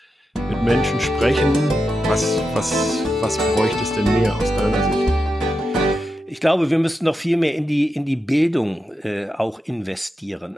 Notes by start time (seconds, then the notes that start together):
0.36 G1 G2 B3 G4
0.54 G3
0.69 D3 G3 B3 D4 G4 D5 A5
0.88 G4
1.03 D2 D3 D4
1.21 G3 G4
1.36 D3 G3 B3 G4 B4 D5 A5
1.55 G4 D5
1.70 A1 A2 C4 E4 C5
1.88 A3 E4
2.03 E3 A3 C4 E4 A4 C5 A5
2.22 G4 C5
2.37 E1 E2 C4 C5
2.56 A3 B4
2.71 E3 A3 C4 E4 A4 C5 A5
2.89 C4 E4 G4
3.05 D2 D3 D4 F#4 A4
3.23 D4 G4
3.38 D3 A3 D4 F#4 A4 D5 F#5
3.56 A3 D4 F#4 A#4
3.72 B1 B2 D4 A4
3.91 D4
4.05 A1 A2 A3 F#4 D5 F#5
4.24 D4 A4
4.40 G1 G2 B3 G4 B4
4.58 D4 A4
4.73 D3 G3 B3 G4 D5 G5
4.91 G3 B3 G4
5.07 D2 D3 D4
5.26 G4
5.40 D3 G3 B3 D4 G4 D5 G5
5.59 B3 D4 G4
5.74 G1 G2 B2 D3 G3 B3 D4 G4 D5 G5
5.79 D4 G4